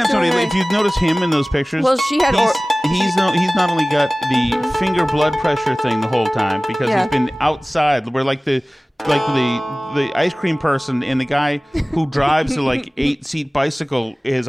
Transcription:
0.05 A5
0.31 B5
0.41 B5
0.51 B5
0.61 B5
0.70 B5
0.79 B5
0.88 B5
0.97 B5
1.08 B5
1.17 B5
1.32 C#6
1.99 C#6
2.20 B5
2.38 A5
2.55 B5
2.70 A5
2.84 B5
3.00 A5
3.18 A5
3.28 A5
3.37 A5
3.48 A5
3.59 A5
3.68 A5
3.79 A5
3.91 A5
4.00 A5
4.10 A5
4.23 A5
4.34 A5
4.52 A4
4.63 A4
4.74 A4
4.87 A4
4.99 A4
5.08 A4
5.21 A4
5.33 A4
5.44 A4
5.56 A4
5.66 A4
5.79 A4
5.91 A4
6.02 A4
6.13 A4
6.25 A4
6.39 A4
6.50 A4
6.64 A4
6.74 A4
6.87 A4
6.99 A4
7.12 A4
9.00 A2
9.05 E3
9.09 A3 A4

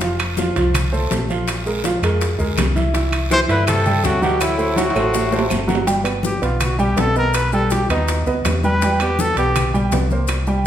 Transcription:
Already playing: F1
0.01 F3 F4 F5, high bongo, high conga, high timbale, long guiro, maracas
0.19 high conga, high timbale, claves, maracas
0.37 F3 F4 F5, high bongo, high conga, short guiro, maracas
0.56 C2 F3 F4 F5, high conga, high timbale, short guiro, maracas
0.74 high bongo, high conga, low conga, high timbale, long guiro, claves, maracas
0.92 A3 A4 C5, high conga, maracas
1.10 A#1, high bongo, low bongo, high conga, high timbale, low timbale, short guiro, maracas
1.29 F3 F4 F5, high conga, short guiro, maracas
1.48 high bongo, high conga, high timbale, long guiro, claves, maracas
1.66 G#3 G#4 A#4, high conga, maracas
1.84 F3 F4 F5, high bongo, high conga, high timbale, short guiro, maracas
2.02 F2 G#3 G#4 A#4, high bongo, high conga, high timbale, short guiro, claves, maracas
2.21 high bongo, high conga, high timbale, long guiro, maracas
2.39 D2 G#3 G#4 A#4, high bongo, high conga, maracas
2.57 C2, high bongo, low bongo, high conga, high timbale, low timbale, short guiro, claves, maracas
2.76 E3 E4 E5, high bongo, high conga, short guiro, maracas
2.94 E3 E4 E5, high bongo, high conga, high timbale, long guiro, maracas
3.12 high conga, high timbale, claves, maracas
3.30 E3 E4 C5 E5, high bongo, high conga, short guiro, maracas
3.48 G2 D3 E3 E4 B4 E5, high conga, high timbale, short guiro, maracas
3.67 C3 A4, high bongo, high conga, low conga, high timbale, long guiro, claves, maracas
3.86 G3 G4 A4, high conga, low conga, maracas
4.03 D2 A2 F#4, high bongo, low bongo, high conga, high timbale, short guiro, maracas
4.21 B2 F#3 F#4 G4 F#5, high conga, short guiro, maracas
4.40 A2 E4, high bongo, high conga, high timbale, long guiro, claves, maracas
4.58 A3 A4 C5, high conga, maracas
4.76 A2 F#3 F#4 F#5, high bongo, high conga, high timbale, short guiro, maracas
4.90 high timbale
4.95 A1 A3 A4 C5, high bongo, high conga, short guiro, claves, maracas
5.14 high bongo, high conga, low timbale, long guiro, maracas
5.32 A3 A4 C5, high bongo, high conga, maracas
5.39 low timbale
5.50 G1, low bongo, high conga, low timbale, short guiro, claves, maracas
5.67 F#3 F#4 F#5, low bongo, high conga, short guiro, maracas
5.75 low timbale
5.87 G3 G4 G5, high bongo, high conga, high timbale, maracas
6.04 B3 B4 D5, high conga, high timbale, claves, maracas
6.23 G4, high bongo, high conga, maracas
6.42 B1 B3 F4 B4 D5, high timbale, maracas
6.61 F#4, high bongo, high conga, low conga, high timbale, claves, maracas
6.79 G3 G4 G5, high conga, maracas
6.97 B1 B3 A4 B4 D5, high bongo, low bongo, high conga, high timbale, maracas
7.16 B3 A#4 B4 D#5, maracas
7.34 B4, high bongo, high conga, high timbale, claves, maracas
7.52 G3 G4 A4 G5, maracas
7.70 G4, high bongo, high conga, high timbale, maracas
7.89 D#2 B3 D#4 B4 D#5, high bongo, high conga, high timbale, claves, maracas
8.08 high bongo, high conga, high timbale, maracas
8.26 D2 B3 B4 D#5, high bongo, high conga, maracas
8.45 E2, high bongo, low bongo, high conga, high timbale, low timbale, claves, maracas
8.63 G3 G4 B4 G5, high bongo, high conga, maracas
8.82 G3 G4 G5, high bongo, high conga, high timbale, maracas
9.00 B3 G4 B4 D5, high conga, high timbale, claves, maracas
9.19 A4, high bongo, high conga, maracas
9.36 B1 B3 G4 B4 D5, high conga, high timbale, maracas
9.56 high bongo, high conga, low conga, high timbale, claves, maracas
9.74 G3 G4 G5, high conga, maracas
9.92 C2 B3 B4 D5, high bongo, low bongo, high conga, high timbale, low timbale, maracas
10.11 A#3 A#4 C5, high conga, maracas
10.28 high bongo, high conga, high timbale, claves, maracas
10.47 G3 G4 G5, high conga, maracas

